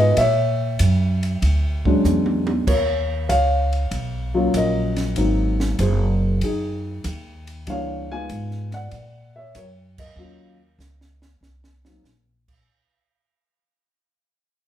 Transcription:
Already playing: G#2 F3 G#3 B3 D#4 D#5
0.00 B4
0.12 D#5
0.17 A#2 C#5 E5, kick, ride
0.79 F#2, kick, hi-hat pedal, ride
1.23 ride
1.42 D2, kick, ride
1.85 F#3 G#3 C#4 D4, kick
2.04 E2, hi-hat pedal, high tom
2.26 high tom
2.47 high tom
2.67 D#2 A#4 C#5, kick, crash
3.29 C#2 C#5 F5, kick, hi-hat pedal, ride
3.73 ride
3.91 B1, kick, ride
4.34 F#3 A#3 C#4 F4
4.54 A#1 A#4 D#5, kick, hi-hat pedal, ride
4.96 snare, ride
5.16 G#1 F#3 A#3 C4 D#4, kick, ride
5.60 snare
5.79 F#1 G#4 C5, kick, hi-hat pedal, ride
6.41 F#2 D#4 G#4, kick, ride
7.04 D#2, kick, hi-hat pedal, ride
7.47 ride
7.67 C#2 E3 G3 A#3 D4 C#5 F5, kick, ride
8.11 F3 G#3 B3 D#4 F5 G#5
8.29 G#2, kick, hi-hat pedal, ride
8.51 snare
8.71 D5 F#5, snare, ride
8.91 A#2, kick, ride
9.36 C#5 E5
9.55 F#2 A#4 C#5, kick, hi-hat pedal, ride
9.98 A#4 D#5, kick, crash
10.16 D#2 F#3 A#3 C#4 F4
10.79 C#2, snare, hi-hat pedal
11.01 snare
11.22 snare
11.41 C2, snare
11.64 snare
11.85 F#3 A#3 C4 D#4, snare
12.04 A#1, snare, hi-hat pedal
12.48 kick, crash

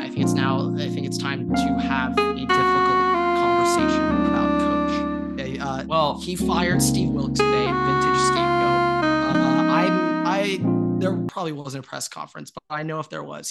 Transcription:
Already playing: G#3 B3 C#4 D#4 F4
0.17 A#2 F3 G#3
0.21 C4 D4 F4
1.47 D#2 F#3 A#3
1.52 C4 C#4 F5
2.17 G#4
2.50 F#4
3.14 F4
3.78 D#2 F#3 A#3 C4 C#4 D#4 F4
4.08 D2 F#3 G#3 D4
4.12 A3 C4 D#4
4.22 E4
6.39 D2 F#3 G#3 A3 C4 F#4
6.69 C#2 C#3 G#3
6.73 A#3 C4 D#4
7.40 G#4
7.67 F4
7.72 F#4
8.37 F4
9.02 D#4
9.30 F3 G#3 B3
9.34 C#4 D#4
10.61 A#2 F3 G#3
10.65 C4 D4 F4

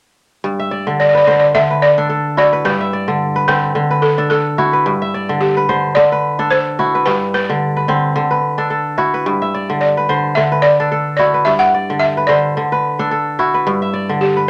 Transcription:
0.44 G2
0.60 E5
0.71 D5
0.87 D3
1.00 D5
1.09 D5
1.15 B4 D5
1.25 D3 C5 D5
1.31 D5
1.40 D5
1.55 D3 E5
1.70 B4
1.82 D5
1.98 D4 A4
2.10 A4
2.37 E4 F#4 D5
2.53 B4
2.65 G2 B4
2.80 E5
2.93 D5
3.08 D3
3.36 B4
3.48 D3 C4 B4
3.75 D3
3.91 B4
4.02 A4
4.18 D4 A4
4.30 A4
4.58 E4 F#4
4.73 B4
4.86 G2
5.02 E5
5.14 D5
5.29 D3
5.41 G4
5.57 B4
5.69 D3 C5
5.95 D3 D5
6.12 B4
6.39 D4 A4
6.51 A4 C5
6.79 E4 F#4
6.95 B4
7.06 G2 B4
7.34 B4 D5
7.50 D3
7.77 B4
7.88 D3 C4
8.16 D3
8.31 B4
8.58 D4 A4
8.70 A4
8.98 E4 F#4
9.14 B4
9.26 G2
9.42 E5
9.54 D5
9.70 D3
9.81 D5
9.97 B4
10.09 D3 C5
10.35 D3 E5
10.52 B4
10.62 D5
10.80 D4 A4
10.92 A4
11.17 E4 F#4 D5
11.34 B4
11.45 G2 E5
11.59 F#5
11.74 D5
11.90 D3
11.99 E5
12.17 B4
12.27 D3 C5 D5
12.57 D3
12.72 B4
12.99 D4 A4
13.11 A4
13.39 E4 F#4
13.54 B4
13.67 G2
13.82 E5
13.94 D5
14.09 D3
14.21 G4
14.36 B4

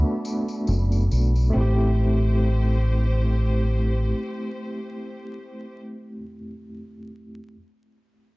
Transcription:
Already playing: A3 B3 D4 F#4 A4 D5 B5
0.25 tambourine
0.48 tambourine
0.67 F#1, tambourine
0.92 tambourine
1.11 B1, tambourine
1.35 tambourine
1.50 A3 C4
1.55 A1 A3 E4 G4 C5
1.61 G4

